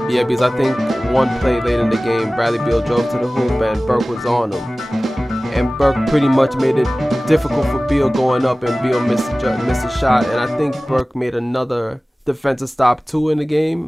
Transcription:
Already playing: analog synth lead A4
0.00 cello B2, clean electric guitar F#4 A4 D5
0.11 cello B2, analog synth lead A4, muted clean electric guitar stroke, closed hi-hat
0.26 muted clean electric guitar stroke
0.37 cello B2, clean electric guitar F#4 A4 D5, analog synth lead B4, closed hi-hat
0.51 cello B2, muted clean electric guitar stroke
0.63 clean electric guitar F#4 A4 E5, analog synth lead D5, snare, closed hi-hat
0.77 cello A2, muted clean electric guitar stroke, snare
0.89 clean electric guitar F#4 A4 D5, analog synth lead E5, snare, closed hi-hat
1.03 cello B2, muted clean electric guitar stroke, kick, snare
1.15 cello A2, clean electric guitar F#4 A4 E5, analog synth lead F#5, open hi-hat
1.29 cello A#2, muted clean electric guitar stroke, snare
1.41 cello B2, clean electric guitar F#4 A4 D5, analog synth lead E5, kick, closed hi-hat
1.67 analog synth lead D5, muted clean electric guitar stroke, kick, closed hi-hat
1.81 cello A2, clean electric guitar F#4 A4 D5
1.93 analog synth lead F#5, snare, closed hi-hat
2.07 cello B2, clean electric guitar F#4 A4 D5
2.19 cello B2, analog synth lead E5, muted clean electric guitar stroke, closed hi-hat
2.33 analog synth lead F#5, muted clean electric guitar stroke
2.45 cello D3, analog synth lead D5, muted clean electric guitar stroke, closed hi-hat
2.59 cello D3, clean electric guitar F#4 A4 D5
2.71 analog synth lead D5, muted clean electric guitar stroke, kick, snare, closed hi-hat
2.85 cello D3, muted clean electric guitar stroke, snare
2.97 cello B2, clean electric guitar F#4 A4 D5, snare, closed hi-hat
3.11 cello B2
3.23 analog synth lead B4, muted clean electric guitar stroke, open hi-hat
3.36 cello A#2, clean electric guitar F#4 A4 D5, snare
3.48 cello B2, clean electric guitar F#4 A4 D5, analog synth lead A4, kick, closed hi-hat
3.75 muted clean electric guitar stroke, kick, closed hi-hat
3.88 cello A2, clean electric guitar F#4 A4 D5
4.00 snare, closed hi-hat
4.14 cello B2, clean electric guitar F#4 A4 D5
4.26 cello B2, muted clean electric guitar stroke, closed hi-hat
4.41 muted clean electric guitar stroke
4.52 cello B2, clean electric guitar F#4 A4 D5, closed hi-hat
4.65 cello B2, muted clean electric guitar stroke
4.78 clean electric guitar F#4 A4 E5, snare, closed hi-hat
4.91 cello A2, muted clean electric guitar stroke, snare
5.03 clean electric guitar F#4 A4 D5, snare, closed hi-hat
5.17 cello B2, muted clean electric guitar stroke, kick, snare
5.29 cello A2, clean electric guitar F#4 A4 E5, open hi-hat
5.43 cello A#2, muted clean electric guitar stroke, snare
5.55 cello B2, clean electric guitar F#4 A4 D5, kick, closed hi-hat
5.81 analog synth lead F#5, muted clean electric guitar stroke, kick, closed hi-hat
5.95 cello A2, clean electric guitar F#4 A4 D5, analog synth lead E5
6.07 muted clean electric guitar stroke, snare, closed hi-hat
6.21 cello B2, clean electric guitar F#4 A4 D5
6.32 cello B2, analog synth lead D5, muted clean electric guitar stroke, closed hi-hat
6.47 analog synth lead B4, muted clean electric guitar stroke
6.59 cello D3, analog synth lead A4, closed hi-hat
6.73 cello D3, muted clean electric guitar stroke
6.85 clean electric guitar F#4 A4 D5, analog synth lead B4, kick, snare, closed hi-hat
6.99 cello D3, analog synth lead D5, muted clean electric guitar stroke, snare
7.10 cello B2, clean electric guitar F#4 A4 D5, snare, closed hi-hat
7.24 cello B2, snare
7.36 analog synth lead E5, muted clean electric guitar stroke, kick, open hi-hat
7.50 cello A#2, clean electric guitar F#4 A4 D5, analog synth lead D5, snare
7.62 cello B2, clean electric guitar F#4 A4 D5, analog synth lead D5, kick, closed hi-hat
7.88 muted clean electric guitar stroke, kick, closed hi-hat
8.02 cello A2, clean electric guitar F#4 A4 D5
8.14 muted clean electric guitar stroke, snare, closed hi-hat
8.27 cello B2, clean electric guitar F#4 A4 D5
8.40 cello B2, muted clean electric guitar stroke, closed hi-hat
8.53 muted clean electric guitar stroke
8.65 cello B2, clean electric guitar F#4 A4 D5, analog synth lead E5, closed hi-hat
8.79 cello B2, muted clean electric guitar stroke
8.91 clean electric guitar F#4 A4 E5, analog synth lead D5, snare, closed hi-hat
9.05 cello A2, muted clean electric guitar stroke, snare
9.16 clean electric guitar F#4 A4 D5, snare, closed hi-hat
9.31 cello B2, muted clean electric guitar stroke, kick
9.43 cello A2, clean electric guitar F#4 A4 E5, analog synth lead F#5, open hi-hat
9.57 cello A#2, analog synth lead E5, muted clean electric guitar stroke, snare
9.69 cello B2, clean electric guitar F#4 A4 D5, analog synth lead F#5, kick, closed hi-hat
9.83 analog synth lead E5
9.94 muted clean electric guitar stroke, kick, closed hi-hat
10.07 cello A2, clean electric guitar F#4 A4 D5, analog synth lead D5
10.21 snare, closed hi-hat
10.34 cello B2, clean electric guitar F#4 A4 D5
10.46 cello B2, muted clean electric guitar stroke, closed hi-hat
10.60 analog synth lead C#5, muted clean electric guitar stroke
10.71 cello D3, muted clean electric guitar stroke, closed hi-hat
10.85 cello D3, muted clean electric guitar stroke

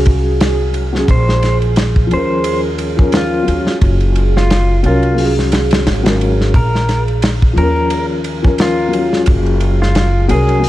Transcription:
Already playing: upright bass C2, felt piano F#3 C#4 G#4, ambient pad G#4
0.06 kick, ride
0.41 snare, ride
0.74 ride
0.93 felt piano F#3 C#4, snare
0.98 felt piano G#4
1.08 upright bass A#1, electric slide guitar C5, kick, ride
1.29 snare
1.43 snare, ride
1.62 ride
1.76 snare, ride
1.96 kick
2.07 felt piano F3
2.11 upright bass D#2, felt piano C#4, electric slide guitar C5, ride
2.17 felt piano A#4
2.44 ride
2.78 ride
2.97 felt piano F3 C#4, kick
3.02 felt piano A#4
3.12 snare, ride
3.17 electric slide guitar F4
3.43 felt piano F#3
3.48 upright bass D#2, felt piano C#4, ride
3.53 felt piano F4
3.67 snare
3.81 upright bass F#1, kick, ride
4.00 ride
4.16 ride
4.37 electric slide guitar F4, snare
4.50 snare, ride
4.83 upright bass C2, felt piano F#3 C#4, electric slide guitar F4, ride
4.88 felt piano A#4
5.03 ride
5.15 felt piano F#3, open hi-hat
5.19 felt piano C#4
5.24 felt piano G#4
5.39 snare
5.52 snare, ride
5.71 snare, ride
5.87 upright bass G#1, snare, ride
6.03 felt piano F#3 C#4, snare, ride
6.09 felt piano A#4
6.21 ride
6.41 snare
6.53 upright bass A#1, ambient pad G#4, electric slide guitar A#4, kick, ride
6.75 snare
6.89 snare, ride
7.08 ride
7.22 snare, ride
7.42 kick
7.53 upright bass D#2, felt piano F3
7.57 felt piano C#4, electric slide guitar A#4, ride
7.63 felt piano A#4
7.90 ride
8.24 ride
8.42 felt piano F3 C#4, kick
8.48 felt piano A#4
8.58 electric slide guitar F4, snare, ride
8.88 felt piano F#3
8.93 felt piano C#4, ride
8.99 felt piano F4
9.13 snare
9.26 upright bass F#1, kick, ride
9.46 ride
9.60 ride
9.82 electric slide guitar F4, snare
9.95 snare, ride
10.28 upright bass C2, felt piano F#3 C#4, electric slide guitar G#4, ride
10.33 felt piano A#4
10.49 ride
10.60 felt piano F#3, open hi-hat

